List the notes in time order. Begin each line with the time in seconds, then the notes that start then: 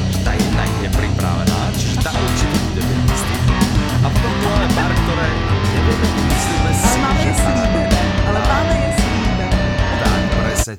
0.00 B0 B1 F#2
0.13 B0 B1 F#2, ride
0.26 E1 E2 B2, kick
0.39 B0 B1 F#2, snare, ride
0.53 A1 A2 E3 A3, kick
0.66 ride
0.80 B0 B1 F#2
0.93 B0 B1 F#2, kick, ride
1.07 B0 B1 F#2
1.20 B0 B1 F#2, ride
1.33 B0 B1 F#2
1.47 snare, ride
1.61 B0 B1 F#2
1.74 B0 B1 F#2, ride
1.88 B0 B1 F#2
2.01 kick, crash
2.14 E1 E2 B2 E3, kick
2.28 ride
2.41 G1 G2 D3, kick
2.54 E1 E2 B2, snare, ride
2.81 E1 E2 B2, ride
2.94 E1 E2 B2
3.08 C2 C3 G3, kick, ride
3.22 E1 E2 B2
3.34 E1 E2 B2, ride
3.47 B1 B2 F#3, kick
3.61 E1 E2 B2, snare, ride
3.75 G1 G2 D3, kick
3.88 E1 E2 B2, ride
4.02 E1 E2 B2
4.15 B1 B2 F#3, kick, ride
4.28 C2 C3 G3
4.42 A1 A2 E3, ride
4.55 E1 E2 B2 E3, kick
4.70 snare, ride
4.95 A1 A2 E3, kick, ride
5.08 D2 D3 A3
5.22 E1 E2 B2 E3, high tom
5.37 high tom
5.48 G1 G2 D3 G3, mid tom
5.64 snare
5.75 E1 E2 B2 E3, mid tom
5.90 snare
6.03 snare
6.17 snare
6.30 B0 B1 F#2 B2 G5, kick, crash, china
6.38 B1 F#2
6.45 B1 F#2
6.52 B1 F#2
6.57 B0 B1, kick
6.61 F#2
6.67 B1 F#2
6.75 B1 F#2
6.83 B0 B1 F#2 B2 F#5, kick, snare, china
6.90 B1 F#2
6.98 B1 F#2
7.07 B1 F#2
7.11 B0 B1 F#2, kick
7.21 B1 F#2
7.29 B1 F#2
7.36 B0 B1 F#2 E5, kick, china
7.45 B1 F#2
7.52 B1 F#2
7.59 B1 F#2
7.64 B0 B1 F#2, kick
7.74 B1 F#2
7.83 B1 F#2
7.90 B0 B1 F#2 B2 D5, kick, snare, china
7.98 B1 F#2
8.05 B1 F#2
8.12 B1 F#2
8.18 B0 B1 F#2 D5, kick
8.28 B1 F#2
8.36 B1 F#2
8.44 B0 B1 F#2 B2 E5, kick, china
8.52 B1 F#2
8.59 B1 F#2
8.67 B0 B1 F#2, kick
8.75 B1 F#2
8.82 B1 F#2
8.91 B1 F#2
8.98 B0 B1 F#2 B2 F#5, kick, snare, china
9.05 B1 F#2
9.13 B1 F#2
9.21 B0 B1 F#2
9.25 B1 F#2, kick
9.35 B1 F#2
9.43 B1 F#2
9.51 B0 B1 F#2 D5, kick, china
9.60 B1 F#2
9.67 B1 F#2
9.75 B0 B1 F#2, kick
9.80 B1 F#2 B2
9.90 B1 F#2
9.98 B1 F#2
10.05 B0 B1 F#2, kick, snare, china
10.13 B1 F#2
10.21 B1 F#2
10.28 C#1 B1 F#2 D5
10.32 B1 F#2, kick
10.43 B1 F#2
10.51 B1 F#2
10.58 D1 D2 A2 D3 E5, kick, crash, china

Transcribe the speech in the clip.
Že tá jedna je pripravená, čiže tá Aha. určite bude v jednej z tých vln. A potom tu máme pár, ktoré nevieme, myslíme si, ale máme že je slíbené, áno. Ale áno. máme je slíbené. Tak, presne.